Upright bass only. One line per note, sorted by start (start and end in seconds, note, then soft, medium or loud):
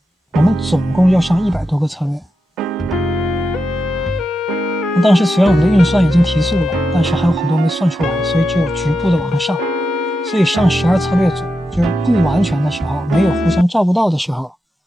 0.36 1.48 F1 medium
1.52 1.62 G1 medium
2.80 2.89 F1 medium
2.91 4.03 F1 loud
4.06 4.16 G1 medium
5.46 6.58 C2 loud
6.62 6.72 D#2 medium
6.72 7.32 F1 loud
8.01 9.13 A#1 medium
9.18 9.27 C2 medium
10.56 11.69 E1 loud
11.73 11.83 F#1 medium
11.84 12.12 A1 loud
12.16 12.35 G1 medium
12.37 12.47 A1 medium
12.48 12.77 E2 medium
12.80 13.09 D#2 medium
13.12 13.61 D2 loud